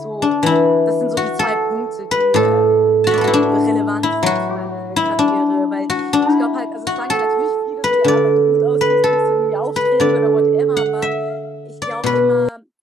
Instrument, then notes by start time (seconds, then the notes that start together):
guzheng
Already playing: D3 D4 E4 F#4
0.22 D4
0.43 E3 E4
1.17 F#4
1.39 A4
2.11 B4
2.34 A2 A4
3.04 F#4 F#5 A5
3.11 D5 E5
3.18 A4 B4
3.24 E4 F#4
3.34 D4
4.03 E4
4.23 F#3 F#4
4.96 E4
5.19 D4
5.90 F#4
6.13 D4
6.34 E4
6.87 F#4
7.10 A4
7.84 B4
8.04 D3 D5
8.81 B4
9.04 A4
9.76 B4
10.00 D3 D5
10.77 F#5
11.02 E5
11.82 D5
12.04 B2 B4